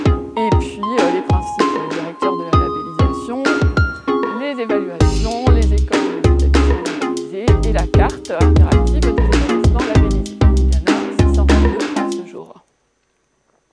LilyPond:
<<
  \new Staff \with { instrumentName = "Synth bell" } { \time 4/4 \key des \lydian \tempo 4 = 97 r8 bes''16 r8 c'''16 aes''16 r16 aes''16 r16 c'''16 r8. c'''16 r16 | ees'''8 r16 des'''16 r8 f'''16 r16 f'''16 r16 des'''16 r4 r16 | r1 | r1 |
r1 | }
  \new Staff \with { instrumentName = "Synth pluck" } { \time 4/4 \key des \lydian <c' des' f' aes'>16 r8 <c' des' f' aes'>8. <c' des' f' aes'>8 r8 <c' des' f' aes'>16 r8. <c' des' f' aes'>16 r16 | <c' des' f' aes'>16 r8 <c' des' f' aes'>8. <c' des' f' aes'>8 r8 <c' des' f' aes'>16 r8. <c' des' f' aes'>16 r16 | <c' ees' g' aes'>8. <c' ees' g' aes'>8. <c' ees' g' aes'>8 <c' des' f' aes'>8 <c' des' f' aes'>16 r8 <c' des' f' aes'>16 r8 | <c' ees' g' aes'>8. <c' ees' g' aes'>8. <c' ees' g' aes'>8 <bes des' f' aes'>8 <bes des' f' aes'>16 r8 <bes des' f' aes'>16 r8 |
<aes c' ees' g'>8. <aes c' ees' g'>8. <aes c' ees' g'>8 <aes c' des' f'>8 <aes c' des' f'>16 r8 <aes c' des' f'>16 r8 | }
  \new Staff \with { instrumentName = "Sub bass" } { \clef bass \time 4/4 \key des \lydian r1 | r1 | aes,,8 r16 c,8. r8 des,4 r4 | aes,,8. aes,,16 r8 ees,8 bes,,8. bes,,8 r16 bes,,16 r16 |
aes,,8 r16 c,8. r8 des,4 r4 | }
  \new DrumStaff \with { instrumentName = "Drums" } \drummode { \time 4/4 bd8. bd16 r8 <ss sn>8 bd8 <ss sn>16 ss16 sn4 | bd8. bd16 r8 <ss sn>16 bd16 bd8. ss16 r4 | <cymc hh bd>16 hh16 hh16 bd16 hh16 hh16 <hh ss sn>8 <hh bd>16 hh16 <hh ss sn>16 ss16 <hh sn>16 hh16 hh8 | <hh bd>16 hh16 hh16 bd16 hh16 hh16 hh16 bd16 <hh bd>16 hh16 hh16 ss16 <hh ss sn>16 hh16 <hh bd>16 sn16 |
<hh bd>16 hh16 hh16 bd16 hh16 hh16 <hh ss sn>8 <hh bd>16 hh16 <hh ss sn>16 ss16 <hh sn>16 hh16 hh8 | }
>>